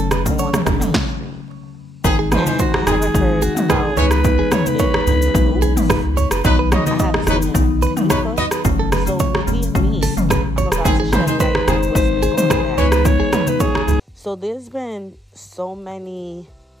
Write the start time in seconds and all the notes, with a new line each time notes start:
Already playing: F#1
0.11 B4, cross-stick, high conga, shaker
0.26 C#3 F#3 A3 C#4, kick, high conga, shaker
0.39 C#5, shaker
0.53 cross-stick, mid tom, high conga, shaker
0.66 F#1 C#3 F#3 A3 C#4, kick, cross-stick, high conga, low conga, shaker
0.81 mid tom, shaker
0.94 kick, snare
2.04 G#1 D#3 G#3 C4 D#4 G#4, kick, low conga, shaker
2.19 G#4
2.32 G#3 D#4 B4 C5, cross-stick, mid tom, high conga, shaker
2.46 D#3 G#3 C4 D#4 C5, high conga, shaker
2.59 F#4 C5, kick, shaker
2.74 cross-stick, high conga
2.87 F#1 D#3 G#3 C4 D#4 G#4, cross-stick, high conga, low conga, shaker
3.02 shaker
3.14 G#1 D#3 G#3 C4 D#4, kick, shaker
3.42 F#4 G#4, high conga, shaker
3.56 D#3 G#3 C4 D#4, mid tom, shaker
3.69 D#3 C4 G#4 B4, kick, cross-stick, low conga, shaker
3.97 C#2 E3 G#3 B3 D#4 E4 B4 C#5, high conga, low conga, shaker
4.11 B4, cross-stick, shaker
4.24 E3 G#3 B3 D#4, kick, low conga, shaker
4.39 G#4
4.52 B4 C#5, cross-stick, mid tom, high conga, shaker
4.66 E3 G#3 B3 D#4 B4, high conga, shaker
4.79 C#5, kick, shaker
4.94 cross-stick, high conga
5.07 C#2 E3 G#3 B3 D#4, high conga, low conga, shaker
5.22 shaker
5.34 B1 E3 G#3 B3 D#4, kick, shaker
5.62 G#4, high conga, shaker
5.76 G#1 E3 G#3 B3 D#4, mid tom, shaker
5.90 B4, kick, cross-stick, low conga, shaker
6.04 C#2
6.17 C#5, high conga, low conga, shaker
6.31 F#1 B4, cross-stick, shaker
6.44 B1 D#3 F#3 B3 D#4 B4, kick, low conga, shaker
6.59 B4
6.72 B3 F#4 C#5 D#5, cross-stick, mid tom, high conga, shaker
6.86 D#3 F#3 B3 D#4 F#4 D#5, high conga, shaker
6.99 D#5, kick, shaker
7.14 cross-stick, high conga
7.27 F#1 D#3 F#3 B3 D#4 B4, cross-stick, high conga, low conga, shaker
7.42 shaker
7.54 B1 D#3 F#3 B3 D#4, kick, shaker
7.82 B4, high conga, shaker
7.96 D#3 F#3 B3 D#4, mid tom, shaker
8.10 F#3 D#4 B4 C#5, kick, cross-stick, low conga, shaker
8.37 B3 F#4 D#5, high conga, low conga, shaker
8.51 B4, cross-stick, shaker
8.65 F#1 C#3 F#3 A3 C#4, kick, low conga, shaker
8.79 A4
8.92 B4, cross-stick, high conga, shaker
9.07 C#3 F#3 A3 C#4, high conga, shaker
9.19 C#5, kick, shaker
9.35 cross-stick, high conga
9.47 F#1 C#3 F#3 A3 C#4, high conga, low conga, shaker
9.62 shaker
9.75 G#1 C#3 F#3 A3 C#4, kick, shaker
10.03 A4, open hi-hat, high conga, shaker
10.17 F#1 C#3 F#3 A3 C#4, mid tom, shaker
10.30 B4, kick, cross-stick, low conga, shaker
10.45 A1
10.58 C#5, high conga, low conga, shaker
10.72 D#1 B4, cross-stick, shaker
10.85 G#1 D#3 G#3 C4 D#4 G#4, kick, low conga, shaker
11.00 G#4
11.12 G#3 D#4 B4 C5, cross-stick, mid tom, high conga, shaker
11.27 D#3 G#3 C4 D#4 C5, high conga, shaker
11.40 B4 C5, kick, shaker
11.55 cross-stick, high conga
11.67 F#1 D#3 G#3 C4 D#4 G#4 C5, cross-stick, high conga, low conga, shaker
11.83 shaker
11.95 G#1 D#3 G#3 C4 D#4 C5, kick, shaker
12.23 G#4, high conga, shaker
12.37 D#3 G#3 C4 D#4 C5, mid tom, shaker
12.50 D#3 C4 G#4 B4, kick, cross-stick, low conga, shaker
12.78 C#2 E3 G#3 B3 D#4 E4 B4 C#5, high conga, low conga, shaker
12.92 B4, cross-stick, shaker
13.05 E3 G#3 B3 D#4 C#5, kick, low conga, shaker
13.20 G#4
13.33 B4, cross-stick, mid tom, high conga, shaker
13.47 E3 G#3 B3 D#4 B4, high conga, shaker
13.60 G#4 C#5, kick, shaker
13.75 cross-stick, high conga
13.88 C#2 E3 G#3 B3 D#4, high conga, low conga, shaker